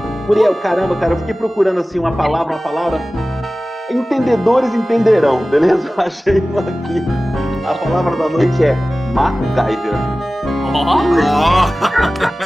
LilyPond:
<<
  \new Staff \with { instrumentName = "Bandoneon" } { \time 4/4 \key f \minor \tempo 4 = 116 << { f''8 f''2. r8 | r8 f''16 g''8. aes''8 g''8 g''4 e''8 | f''2.~ f''8 r8 | r8 f''8 g''8 aes''8 g''8 f''8 ees''8 des''8 |
f''8 c''8 des''8 c''8 ees''8 f''8 f''8 ees''8 | des''8 f''8 bes''8 aes''8 g''8 f''8 g''8 f''8 | } \\ { <aes' d''>8 <aes' d''>4. r2 | r8. bes'4~ bes'16 <bes' e''>8 <bes' e''>4. | <aes' c''>2.~ <aes' c''>8 r8 | r2 <bes' des''>2 |
c''2 aes'2 | <f' aes'>2 <b' d''>2 | } >> }
  \new Staff \with { instrumentName = "Bandoneon" } { \time 4/4 \key f \minor <bes d' aes'>8 r4 <bes d' aes'>8 <bes ees' g'>8 r4. | <bes des' aes'>8 r4 <bes des' aes'>8 <bes c' e'>8 r4. | <aes ees' f'>8 r4 <aes ees' f'>8 <aes ees' f'>8 r4. | <aes c' f'>4. <aes c' f'>8 <bes des' g'>8 r8 <bes des' g'>8 r8 |
<c' f' g'>4. <c' f' g'>8 <ees' f' aes'>8 r8 <ees' f' aes'>8 r8 | <des' f' aes'>4. <des' f' aes'>8 <b f' g'>8 r8 <b f' g'>8 r8 | }
  \new Staff \with { instrumentName = "Grand piano" } { \clef bass \time 4/4 \key f \minor <bes,, bes, d aes bes f'>8 r4 <f,, f, d aes bes f'>8 <ees, ees g bes g'>8 r4 r32 bes,,32 b,,32 c,32 | <des, des aes bes f'>8 r4 <des, des aes bes f'>8 <c, c g bes e'>8 r4. | <f, c f aes ees'>8 r4 <c, c f aes ees'>8 <f, c f aes ees'>8 r4. | <f, c f aes f'>4. <c, c f aes f'>8 <g,, g, des g bes g'>8 r8 <des, des g bes g'>8 r8 |
<c, c f g c' g'>4. <g,, g, f g c' g'>8 <c, c ees aes c' f'>8 r8 <c, c ees aes c' f'>8 r8 | <des, des f aes des' aes'>4. <aes,, aes, f aes des' aes'>8 <g,, g, f b d' g'>8 r8 <d, d f b d' g'>8 r8 | }
  \new Staff \with { instrumentName = "Upright bass" } { \clef bass \time 4/4 \key f \minor bes,,16. r4 r32 f,,16. r32 ees,16. r4 r16 bes,,32 b,,32 c,32 | des,16. r4 r32 des,16. r32 c,16. r4. r32 | r1 | f,4~ f,16. r32 c,16. r32 g,,16. r8 r32 des,16. r8 r32 |
c,4~ c,16. r32 g,,16. r32 c,16. r8 r32 c,16. r8 r32 | des,4~ des,16. r32 aes,,16. r32 g,,16. r8 r32 d,16. r8 r32 | }
>>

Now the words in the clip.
Muriel, caramba, cara, eu fiquei procurando assim uma palavra, uma palavra. Entendedores entenderão, beleza? Achei uma aqui. A palavra da noite é MacGyver. Oh. oh.